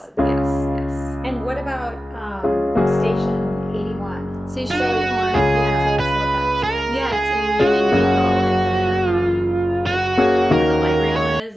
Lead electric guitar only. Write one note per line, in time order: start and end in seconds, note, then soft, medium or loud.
4.71 5.37 F#4 medium
5.34 5.95 G#4 medium
5.99 6.63 B4 medium
6.64 7.12 A#4 medium
7.12 7.62 G#4 medium
7.60 9.07 F#4 medium
9.07 9.85 F4 medium
9.86 10.53 F#4 medium
10.52 11.16 A#4 loud
11.16 11.40 C#5 medium